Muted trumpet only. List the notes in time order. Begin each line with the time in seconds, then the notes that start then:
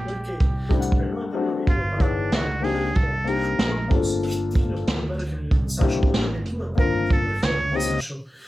Already playing: G4
1.69 F4
2.02 D4
2.34 F#4
2.64 G#4
2.96 A4
3.28 A#4
6.80 A#4
7.13 A4
7.44 C#5
7.76 D#5